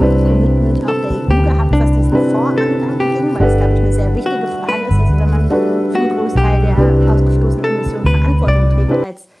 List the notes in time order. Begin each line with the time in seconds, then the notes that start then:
Already playing: G4
0.00 C2 C3 D3 C4 D4 E4 B4
0.88 A4
1.10 muted fingered electric bass stroke
1.28 D2 G4
1.70 C2 D4
2.12 C3 C4 D4 E4 B4
2.58 A4
3.00 G4
3.39 G1 G3 A3 D4 A4 B4 F#5
4.26 F#4
4.69 B4
4.91 G1
5.09 D2
5.50 G3 D4 F#4 A4 B4
5.95 F#4
6.35 B1 G4
6.77 C2 C3 D3 C4 D4 E4 B4
7.64 A4
7.86 muted fingered electric bass stroke
8.04 D2 B4
8.47 C2 D5
8.88 C3 C4 D4 E4 B4